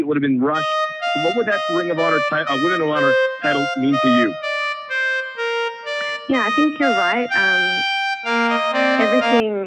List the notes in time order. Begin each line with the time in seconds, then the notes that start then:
0.53 D#5
1.01 F5
1.50 D#5
1.97 D5
2.45 D#5
2.95 C5
3.43 F5
3.92 D#5
4.42 D5
4.90 C5
5.37 A#4
5.85 D5
6.32 D#5
6.81 F5
7.30 G5
8.25 A#3 F5
8.49 D#5
8.73 C4 D5
8.98 D#5
9.21 A#3 F5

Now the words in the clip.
it would have been rushed. But what would that Ring of Honor title, uh, Women of Honor title mean to you? Yeah, I think you're right. Um, everything